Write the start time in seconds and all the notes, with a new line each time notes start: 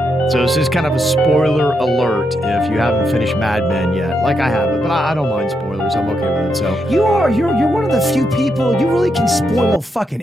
Already playing: F2 C4
0.05 C3
0.20 F#5
0.33 A4 C5
0.47 C5
0.76 A5
0.89 C4 D#4
1.03 C3 C5
1.18 A4 F#5
1.32 D#4
1.45 D#5
1.59 F5
1.73 C3
1.87 F#5
2.01 F2 A4 A#4
2.16 A#4
2.43 F5
2.58 A#3 D4
2.72 C3 A#4
2.85 A4 E5
3.00 D4
3.13 C5
3.28 D5
3.42 C3
3.56 E5
3.70 A4 A#4
3.84 A#4
4.12 F5
4.26 A#3 D4
4.40 C3 A#4
4.54 A4 E5
4.68 D4
4.81 C5
4.95 D5
5.10 C3
5.24 E5
5.37 F2 G4 A4
5.52 A4
5.79 G4 F5
5.94 A3 D4
6.08 C3 A4
6.22 G4 E5
6.35 D4
6.50 D3 C5
6.65 D5
6.78 C3
6.93 E5
7.06 G4 A4
7.20 A4
7.48 G4 F5
7.62 A3 D4
7.76 C3 A4
7.89 G4 E5
8.04 D4
8.17 D3 C5
8.32 D5
8.46 C3
8.60 E5
8.73 F2 G4 A#4
8.88 A#4
9.15 G4 F5
9.31 A#3 D4
9.43 C3 A#4
9.58 G4 E5
9.72 D4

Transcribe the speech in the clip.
So this is kind of a spoiler alert if you haven't finished Mad Men yet. Like I haven't, but I, I don't mind spoilers. I'm okay with it. So You are you're you're one of the few people you really can spoil fucking